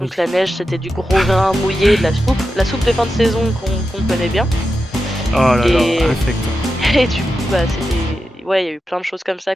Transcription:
0.26 snare
0.47 high tom
0.68 mid tom
0.90 floor tom
1.10 D1 D2 A2, kick, crash
1.21 D1 D2 A2
1.32 crash
1.53 G1 G2 D3 G3, snare, crash
1.74 crash
1.85 D1 D2 A2, kick
1.96 D1 D2 A2, crash
2.06 D1 D2 A2
2.18 crash
2.28 C2 C3 G3, kick
2.38 muted picked electric bass stroke, muted distorted electric guitar stroke, snare, crash
2.58 G1 G2 D3 G3, kick, crash
2.80 F1 F2 C3 F3, kick, crash
3.03 crash
3.12 D1 D2 A2
3.24 snare, crash
3.34 D1 D2 A2
3.45 crash
3.66 D1 D2 A2, kick, crash
3.88 crash
3.98 D1 D2 A2
4.08 A1 A2 E3 A3, snare, crash
4.30 D1 D2 A2, crash
4.50 D1 D2 A2, kick, crash
4.62 D1 D2 A2
4.73 crash
4.93 G1 G2 D3 G3, snare, crash
5.15 crash
5.25 D1 D2 A2, kick
5.36 D1 D2 A2, crash
5.47 D1 D2 A2
5.57 crash
5.68 C2 C3 G3, kick
5.78 muted distorted electric guitar stroke, muted picked electric bass stroke, snare, crash
5.99 G1 G2 D3 G3, kick, crash
6.21 A1 A2 E3 A3, kick, crash
6.41 D1 D2 A2 D3, crash
6.63 F1 F2 C3 F3, snare, crash
6.84 D1 D2 A2, kick, crash
6.94 A1 A2 E3
7.05 D1 D2 A2, high tom
7.16 F1 F2 C3, snare
7.26 G#1 G#2 D#3, mid tom
7.37 G1 G2 D3, snare
7.47 C2 C3 G3 C4, snare
7.59 kick
7.69 G1 G2 D3 G3, kick
7.81 snare
7.90 D1 D2 A2 D3, kick, crash

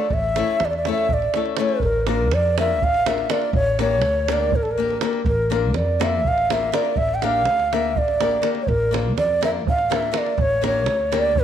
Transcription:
Already playing: D5
0.10 A1 E5, davul low
0.24 davul high
0.36 A3 C#4 E4 A4, davul high
0.48 davul high
0.60 E2, davul high
0.65 D5
0.69 D5, davul high
0.77 D5
0.85 A3 C#4 E4 A4, davul high
0.91 E5
0.98 davul high
1.09 A1, davul low
1.13 D5
1.22 davul high
1.34 A3 C#4 E4 A4, davul high
1.46 davul high
1.57 A3 C#4 E4 A4 C#5, davul high
1.69 davul high
1.80 A1 A#4, davul low
2.07 A#3 D4 F4 A#4, davul high
2.31 F2 D5, davul high
2.58 A#3 D4 F4 A#4 E5, davul high
2.81 A1 F5, davul low
2.94 davul high
3.06 A#3 D4 F4 A#4 E5, davul high
3.18 davul high
3.29 A#3 D4 F4 A#4 D5, davul high
3.42 davul high
3.53 A1 C#5, davul low
3.79 A#3 D4 G4 A#4 C#5, davul high
4.02 D2, davul high
4.28 A#3 D4 G4 A#4, davul high
4.33 D5
4.52 A1 A#4, davul low
4.63 A4, davul high
4.71 A#4
4.78 A#3 D4 G4 A#4
4.90 davul high
5.01 A#3 D4 G4 A#4, davul high
5.13 davul high
5.25 A1 A#4, davul low
5.50 A#3 D4 F4 A#4, davul high
5.74 F2 D5, davul high
6.00 A#3 D4 F4 A#4 E5, davul high
6.25 A1 F5, davul low
6.38 davul high
6.50 A#3 D4 F4 A#4 E5, davul high
6.63 davul high
6.72 A#3 D4 F4 A#4 D5, davul high
6.85 davul high
6.96 A1 E5, davul low
7.09 davul high
7.14 G5
7.22 A#3 D4 G4 A#4 F5, davul high
7.45 D2, davul high
7.60 davul high
7.73 A#3 D4 G4 A#4 E5, davul high
7.96 A1 D5, davul low
8.08 davul high
8.21 A#3 D4 G4 A#4, davul high
8.31 davul high
8.42 A#3 D4 G4 A#4, davul high
8.55 davul high
8.62 C#5
8.67 A1 A#4, davul low
8.91 A#3 D4 F4 A#4, davul high
9.17 F2 D5, davul high
9.41 A#3 D4 F4 A#4 E5, davul high
9.67 A1 F5, davul low
9.78 davul high
9.90 A#3 D4 F4 A#4, davul high
9.95 E5
10.02 davul high
10.12 A#3 D4 F4 A#4, davul high
10.18 D5
10.26 davul high
10.38 A1 C#5, davul low
10.62 A#3 D4 G4 A#4, davul high
10.67 C#5
10.86 D2, davul high
11.12 A#3 D4 G4 A#4, davul high
11.19 D5
11.36 A1, davul low

